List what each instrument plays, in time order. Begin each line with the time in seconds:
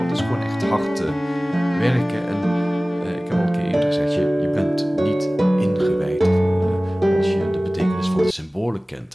Already playing: nylon-string guitar F3 A3, cello C4
0.12 cello D4
0.18 nylon-string guitar A2, cello C#4
0.62 nylon-string guitar G3 A3
1.07 nylon-string guitar D3, cello C#4
1.53 nylon-string guitar F3 A3
1.98 cello D4
2.42 nylon-string guitar F3 A3
3.32 nylon-string guitar F3 A3 C5
3.73 nylon-string guitar D3 D5
4.17 nylon-string guitar F#4
4.58 nylon-string guitar E4
4.98 nylon-string guitar F#4 C#5
5.39 nylon-string guitar F#3 B4
5.80 nylon-string guitar F#4
6.20 nylon-string guitar F#2 A4
6.62 nylon-string guitar A3
7.02 nylon-string guitar G3 G4
7.41 nylon-string guitar A3
7.80 nylon-string guitar F#3 F#4
8.19 nylon-string guitar A3 A4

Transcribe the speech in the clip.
Het is gewoon echt hard werken. En eh, ik heb al een keer eerder gezegd, je, je bent niet ingewijd eh, als je de betekenis van de symbolen kent.